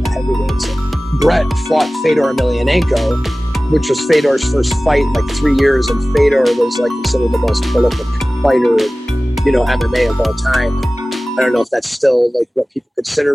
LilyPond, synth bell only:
\new Staff \with { instrumentName = "Synth bell" } { \time 4/4 \key b \minor \tempo 4 = 103 ais''16 r16 b''16 d'''16 r16 e'''16 d'''16 r16 cis'''16 r16 ais''16 r8 b''16 r16 cis'''16 | ais''16 r16 b''16 d'''16 r16 e'''16 d'''16 r16 b''8. r4 r16 | ais''16 r16 b''16 d'''16 r16 e'''16 d'''16 r16 cis'''16 r16 ais''16 r8 b''16 r16 cis'''16 | ais''16 r16 b''16 d'''16 r16 e'''16 d'''16 r16 b''8. r4 r16 |
ais''16 r16 b''16 d'''16 r16 e'''16 d'''16 r16 cis'''16 r16 ais''16 r8 b''16 r16 cis'''16 | }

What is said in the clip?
the heavyweights. And Brett fought Fedor Emelianenko, which was Fedor's first fight in like three years, and Fedor was like considered the most prolific fighter of you know MMA of all time. And I don't know if that's still like what people consider.